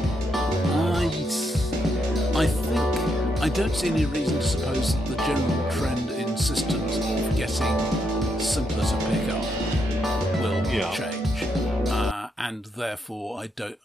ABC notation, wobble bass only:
X:1
M:4/4
L:1/16
Q:"Swing 16ths" 1/4=99
K:Bm
V:1 name="Wobble bass" clef=bass
B,,,2 B,,, F,,4 z4 B,,,4- B,,,- | B,,, D,,2 A,,, B,,,6 z2 E,,3 B,,, | A,,,2 A,,, E,,4 z4 A,,,4- A,,,- | A,,, D,,2 G,,, A,,,2 A,,,3 D,,2 G,,,4 A,,, |
B,,,2 B,,, F,,4 z4 B,,,4- B,,, |]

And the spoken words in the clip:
I, I think I don't see any reason to suppose that the general trend in systems of getting simpler to pick up will Yeah. change. Uh, and therefore, I don't.